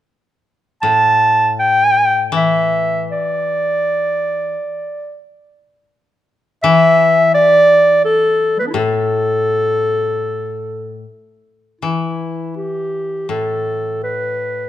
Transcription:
0, 0, Header, 1, 3, 480
1, 0, Start_track
1, 0, Tempo, 750939
1, 34, Time_signature, 4, 2, 24, 8
1, 2433, Tempo, 710900
1, 6273, Tempo, 749064
1, 6753, Tempo, 790514
1, 7713, Tempo, 745342
1, 9554, End_track
2, 0, Start_track
2, 0, Title_t, "Clarinet"
2, 0, Program_c, 0, 71
2, 525, Note_on_c, 0, 81, 101
2, 978, Note_off_c, 0, 81, 0
2, 1020, Note_on_c, 0, 79, 107
2, 1464, Note_off_c, 0, 79, 0
2, 1512, Note_on_c, 0, 76, 90
2, 1953, Note_off_c, 0, 76, 0
2, 1993, Note_on_c, 0, 74, 87
2, 3389, Note_off_c, 0, 74, 0
2, 4339, Note_on_c, 0, 76, 110
2, 4789, Note_off_c, 0, 76, 0
2, 4820, Note_on_c, 0, 74, 119
2, 5268, Note_off_c, 0, 74, 0
2, 5299, Note_on_c, 0, 69, 102
2, 5635, Note_off_c, 0, 69, 0
2, 5650, Note_on_c, 0, 55, 41
2, 5664, Note_off_c, 0, 55, 0
2, 5665, Note_on_c, 0, 71, 89
2, 5673, Note_on_c, 0, 57, 44
2, 5679, Note_off_c, 0, 71, 0
2, 5693, Note_off_c, 0, 57, 0
2, 5697, Note_on_c, 0, 59, 49
2, 5713, Note_off_c, 0, 59, 0
2, 5717, Note_on_c, 0, 62, 53
2, 5732, Note_off_c, 0, 62, 0
2, 5736, Note_on_c, 0, 64, 60
2, 5756, Note_off_c, 0, 64, 0
2, 5760, Note_on_c, 0, 67, 63
2, 5793, Note_off_c, 0, 67, 0
2, 5797, Note_on_c, 0, 69, 94
2, 7216, Note_off_c, 0, 69, 0
2, 7706, Note_on_c, 0, 64, 57
2, 8171, Note_off_c, 0, 64, 0
2, 8191, Note_on_c, 0, 67, 63
2, 8645, Note_off_c, 0, 67, 0
2, 8667, Note_on_c, 0, 69, 66
2, 9124, Note_off_c, 0, 69, 0
2, 9136, Note_on_c, 0, 71, 69
2, 9554, Note_off_c, 0, 71, 0
2, 9554, End_track
3, 0, Start_track
3, 0, Title_t, "Koto"
3, 0, Program_c, 1, 107
3, 530, Note_on_c, 1, 45, 61
3, 1483, Note_on_c, 1, 52, 58
3, 1966, Note_off_c, 1, 45, 0
3, 2919, Note_off_c, 1, 52, 0
3, 4344, Note_on_c, 1, 52, 71
3, 5764, Note_on_c, 1, 45, 65
3, 5776, Note_off_c, 1, 52, 0
3, 7225, Note_off_c, 1, 45, 0
3, 7713, Note_on_c, 1, 52, 44
3, 8657, Note_on_c, 1, 45, 43
3, 9153, Note_off_c, 1, 52, 0
3, 9554, Note_off_c, 1, 45, 0
3, 9554, End_track
0, 0, End_of_file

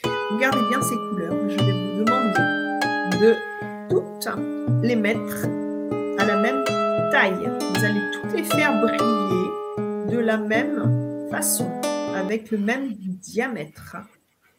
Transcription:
0, 0, Header, 1, 3, 480
1, 0, Start_track
1, 0, Tempo, 769231
1, 26, Time_signature, 4, 2, 24, 8
1, 7669, End_track
2, 0, Start_track
2, 0, Title_t, "Mandolin"
2, 0, Program_c, 0, 25
2, 24, Note_on_c, 0, 71, 72
2, 324, Note_off_c, 0, 71, 0
2, 326, Note_on_c, 0, 74, 76
2, 980, Note_off_c, 0, 74, 0
2, 988, Note_on_c, 0, 74, 75
2, 1262, Note_off_c, 0, 74, 0
2, 1291, Note_on_c, 0, 76, 68
2, 1465, Note_off_c, 0, 76, 0
2, 1468, Note_on_c, 0, 79, 83
2, 1754, Note_off_c, 0, 79, 0
2, 1756, Note_on_c, 0, 80, 84
2, 1934, Note_off_c, 0, 80, 0
2, 1944, Note_on_c, 0, 80, 78
2, 2404, Note_off_c, 0, 80, 0
2, 3868, Note_on_c, 0, 76, 77
2, 4150, Note_off_c, 0, 76, 0
2, 4157, Note_on_c, 0, 76, 82
2, 4834, Note_on_c, 0, 80, 87
2, 4849, Note_off_c, 0, 76, 0
2, 5306, Note_on_c, 0, 76, 83
2, 5328, Note_off_c, 0, 80, 0
2, 5606, Note_off_c, 0, 76, 0
2, 5608, Note_on_c, 0, 74, 71
2, 6062, Note_off_c, 0, 74, 0
2, 7669, End_track
3, 0, Start_track
3, 0, Title_t, "Steel-string acoustic guitar"
3, 0, Program_c, 1, 25
3, 24, Note_on_c, 1, 40, 68
3, 33, Note_on_c, 1, 68, 64
3, 320, Note_on_c, 1, 56, 51
3, 469, Note_off_c, 1, 40, 0
3, 507, Note_on_c, 1, 52, 61
3, 815, Note_on_c, 1, 62, 52
3, 951, Note_off_c, 1, 52, 0
3, 996, Note_on_c, 1, 47, 61
3, 1293, Note_off_c, 1, 56, 0
3, 1296, Note_on_c, 1, 56, 51
3, 1436, Note_off_c, 1, 47, 0
3, 1484, Note_on_c, 1, 52, 60
3, 1486, Note_off_c, 1, 62, 0
3, 1489, Note_on_c, 1, 62, 59
3, 1773, Note_off_c, 1, 68, 0
3, 1776, Note_on_c, 1, 68, 61
3, 1921, Note_off_c, 1, 52, 0
3, 1952, Note_on_c, 1, 40, 68
3, 1955, Note_off_c, 1, 68, 0
3, 1958, Note_on_c, 1, 68, 59
3, 1971, Note_off_c, 1, 62, 0
3, 2253, Note_off_c, 1, 56, 0
3, 2255, Note_on_c, 1, 56, 54
3, 2395, Note_off_c, 1, 40, 0
3, 2435, Note_on_c, 1, 52, 59
3, 2726, Note_on_c, 1, 62, 58
3, 2877, Note_off_c, 1, 52, 0
3, 2915, Note_on_c, 1, 47, 62
3, 3207, Note_off_c, 1, 56, 0
3, 3209, Note_on_c, 1, 56, 51
3, 3357, Note_off_c, 1, 47, 0
3, 3389, Note_on_c, 1, 52, 61
3, 3392, Note_off_c, 1, 62, 0
3, 3395, Note_on_c, 1, 62, 58
3, 3687, Note_off_c, 1, 68, 0
3, 3690, Note_on_c, 1, 68, 58
3, 3834, Note_off_c, 1, 52, 0
3, 3876, Note_on_c, 1, 40, 72
3, 3877, Note_off_c, 1, 68, 0
3, 3879, Note_on_c, 1, 68, 62
3, 3895, Note_off_c, 1, 62, 0
3, 4171, Note_off_c, 1, 56, 0
3, 4173, Note_on_c, 1, 56, 59
3, 4318, Note_off_c, 1, 40, 0
3, 4355, Note_on_c, 1, 52, 54
3, 4648, Note_on_c, 1, 59, 55
3, 4744, Note_off_c, 1, 59, 0
3, 4744, Note_on_c, 1, 62, 50
3, 4797, Note_off_c, 1, 52, 0
3, 4840, Note_on_c, 1, 47, 65
3, 5130, Note_off_c, 1, 56, 0
3, 5137, Note_on_c, 1, 56, 53
3, 5280, Note_off_c, 1, 47, 0
3, 5315, Note_off_c, 1, 62, 0
3, 5323, Note_on_c, 1, 52, 66
3, 5327, Note_on_c, 1, 62, 60
3, 5610, Note_off_c, 1, 68, 0
3, 5618, Note_on_c, 1, 68, 60
3, 5761, Note_off_c, 1, 52, 0
3, 5776, Note_off_c, 1, 56, 0
3, 5777, Note_off_c, 1, 68, 0
3, 5778, Note_off_c, 1, 62, 0
3, 5802, Note_on_c, 1, 40, 69
3, 5808, Note_on_c, 1, 68, 60
3, 6098, Note_on_c, 1, 56, 57
3, 6240, Note_off_c, 1, 40, 0
3, 6291, Note_on_c, 1, 52, 57
3, 6577, Note_on_c, 1, 62, 55
3, 6723, Note_off_c, 1, 52, 0
3, 6762, Note_on_c, 1, 47, 57
3, 7050, Note_off_c, 1, 56, 0
3, 7058, Note_on_c, 1, 56, 54
3, 7198, Note_off_c, 1, 47, 0
3, 7232, Note_off_c, 1, 62, 0
3, 7235, Note_on_c, 1, 59, 60
3, 7237, Note_on_c, 1, 52, 61
3, 7382, Note_off_c, 1, 59, 0
3, 7382, Note_on_c, 1, 62, 45
3, 7527, Note_off_c, 1, 68, 0
3, 7535, Note_on_c, 1, 68, 53
3, 7669, Note_off_c, 1, 52, 0
3, 7669, Note_off_c, 1, 56, 0
3, 7669, Note_off_c, 1, 62, 0
3, 7669, Note_off_c, 1, 68, 0
3, 7669, End_track
0, 0, End_of_file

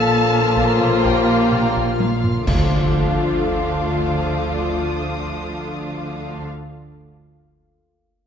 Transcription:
0, 0, Header, 1, 14, 480
1, 0, Start_track
1, 0, Key_signature, -1, "minor"
1, 0, Tempo, 952381
1, 1484, Time_signature, 4, 2, 24, 8
1, 4165, End_track
2, 0, Start_track
2, 0, Title_t, "Violin section"
2, 0, Program_c, 0, 48
2, 0, Note_on_c, 0, 89, 73
2, 0, Note_on_c, 0, 95, 79
2, 749, Note_off_c, 0, 95, 0
2, 1229, Note_off_c, 0, 89, 0
2, 1245, Note_on_c, 0, 86, 50
2, 1961, Note_on_c, 0, 87, 58
2, 3142, Note_off_c, 0, 87, 0
2, 3144, Note_off_c, 0, 86, 0
2, 4165, End_track
3, 0, Start_track
3, 0, Title_t, "Violin section"
3, 0, Program_c, 1, 48
3, 0, Note_on_c, 1, 81, 127
3, 523, Note_off_c, 1, 81, 0
3, 526, Note_on_c, 1, 79, 94
3, 1005, Note_off_c, 1, 79, 0
3, 1006, Note_on_c, 1, 77, 68
3, 1240, Note_off_c, 1, 77, 0
3, 1251, Note_on_c, 1, 77, 71
3, 3255, Note_off_c, 1, 77, 0
3, 4165, End_track
4, 0, Start_track
4, 0, Title_t, "Ambient pad"
4, 0, Program_c, 2, 92
4, 0, Note_on_c, 2, 65, 78
4, 0, Note_on_c, 2, 73, 79
4, 0, Note_on_c, 2, 77, 74
4, 1224, Note_off_c, 2, 65, 0
4, 1227, Note_off_c, 2, 77, 0
4, 1229, Note_off_c, 2, 73, 0
4, 1247, Note_on_c, 2, 65, 64
4, 1247, Note_on_c, 2, 77, 67
4, 1248, Note_on_c, 2, 69, 66
4, 3250, Note_off_c, 2, 65, 0
4, 3251, Note_off_c, 2, 69, 0
4, 3251, Note_off_c, 2, 77, 0
4, 4165, End_track
5, 0, Start_track
5, 0, Title_t, "Clarinet"
5, 0, Program_c, 3, 71
5, 0, Note_on_c, 3, 69, 115
5, 529, Note_on_c, 3, 67, 82
5, 537, Note_off_c, 3, 69, 0
5, 1007, Note_on_c, 3, 65, 61
5, 1015, Note_off_c, 3, 67, 0
5, 1246, Note_off_c, 3, 65, 0
5, 1250, Note_on_c, 3, 65, 59
5, 3254, Note_off_c, 3, 65, 0
5, 4165, End_track
6, 0, Start_track
6, 0, Title_t, "Violin section"
6, 0, Program_c, 4, 48
6, 0, Note_on_c, 4, 65, 95
6, 1221, Note_off_c, 4, 65, 0
6, 1245, Note_on_c, 4, 65, 59
6, 1247, Note_on_c, 4, 62, 58
6, 3249, Note_off_c, 4, 65, 0
6, 3250, Note_off_c, 4, 62, 0
6, 4165, End_track
7, 0, Start_track
7, 0, Title_t, "French horn section"
7, 0, Program_c, 5, 60
7, 0, Note_on_c, 5, 53, 98
7, 0, Note_on_c, 5, 65, 93
7, 1221, Note_off_c, 5, 53, 0
7, 1221, Note_off_c, 5, 65, 0
7, 1243, Note_on_c, 5, 53, 57
7, 1249, Note_on_c, 5, 65, 59
7, 3246, Note_off_c, 5, 53, 0
7, 3252, Note_off_c, 5, 65, 0
7, 4165, End_track
8, 0, Start_track
8, 0, Title_t, "Viola section"
8, 0, Program_c, 6, 48
8, 0, Note_on_c, 6, 58, 106
8, 1222, Note_off_c, 6, 58, 0
8, 1239, Note_on_c, 6, 57, 59
8, 1241, Note_on_c, 6, 53, 58
8, 3243, Note_off_c, 6, 57, 0
8, 3245, Note_off_c, 6, 53, 0
8, 4165, End_track
9, 0, Start_track
9, 0, Title_t, "Cello section"
9, 0, Program_c, 7, 48
9, 0, Note_on_c, 7, 46, 88
9, 1223, Note_off_c, 7, 46, 0
9, 1243, Note_on_c, 7, 50, 60
9, 3246, Note_off_c, 7, 50, 0
9, 4165, End_track
10, 0, Start_track
10, 0, Title_t, "Harp"
10, 0, Program_c, 8, 46
10, 0, Note_on_c, 8, 58, 68
10, 38, Note_on_c, 8, 46, 65
10, 270, Note_off_c, 8, 46, 0
10, 276, Note_on_c, 8, 46, 88
10, 514, Note_off_c, 8, 46, 0
10, 759, Note_on_c, 8, 46, 57
10, 994, Note_off_c, 8, 46, 0
10, 1000, Note_on_c, 8, 46, 71
10, 1242, Note_off_c, 8, 46, 0
10, 1244, Note_off_c, 8, 58, 0
10, 4165, End_track
11, 0, Start_track
11, 0, Title_t, "Double bass section"
11, 0, Program_c, 10, 48
11, 0, Note_on_c, 10, 34, 87
11, 1222, Note_off_c, 10, 34, 0
11, 1241, Note_on_c, 10, 38, 60
11, 3245, Note_off_c, 10, 38, 0
11, 4165, End_track
12, 0, Start_track
12, 0, Title_t, "Impact"
12, 0, Program_c, 11, 103
12, 1246, Note_on_c, 11, 60, 62
12, 3270, Note_off_c, 11, 60, 0
12, 4165, End_track
13, 0, Start_track
13, 0, Title_t, "Taiko and cinematic ensemble drums"
13, 285, Note_on_c, 9, 41, 79
13, 335, Note_off_c, 9, 41, 0
13, 408, Note_on_c, 9, 47, 53
13, 458, Note_off_c, 9, 47, 0
13, 529, Note_on_c, 9, 41, 83
13, 579, Note_off_c, 9, 41, 0
13, 768, Note_on_c, 9, 47, 64
13, 818, Note_off_c, 9, 47, 0
13, 890, Note_on_c, 9, 41, 76
13, 940, Note_off_c, 9, 41, 0
13, 1009, Note_on_c, 9, 48, 82
13, 1060, Note_off_c, 9, 48, 0
13, 1128, Note_on_c, 9, 45, 85
13, 1179, Note_off_c, 9, 45, 0
13, 1247, Note_on_c, 9, 41, 93
13, 1297, Note_off_c, 9, 41, 0
13, 4165, End_track
14, 0, Start_track
14, 0, Title_t, "Drums"
14, 1246, Note_on_c, 9, 35, 75
14, 1246, Note_on_c, 9, 49, 65
14, 1296, Note_off_c, 9, 35, 0
14, 1296, Note_off_c, 9, 49, 0
14, 4165, End_track
0, 0, End_of_file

